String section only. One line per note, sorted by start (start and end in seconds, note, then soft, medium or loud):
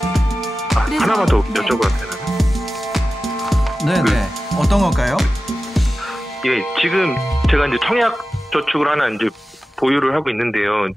0.00 5.73 A4 medium
0.00 1.24 F5 medium
0.00 1.26 A5 medium
0.00 1.24 D6 medium
1.27 5.72 E5 medium
1.27 5.72 G5 medium
1.27 5.72 C6 medium
5.76 8.76 A#4 medium
5.76 8.76 E5 medium
5.76 8.76 G5 medium
5.76 8.76 C6 medium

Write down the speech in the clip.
아, 그래서- 하나만 더 네. 여쭤봐도 되나요? 네네. 어떤 걸까요? 예, 지금 제가 이제 청약 저축을 하나 이제 보유를 하고 있는데요.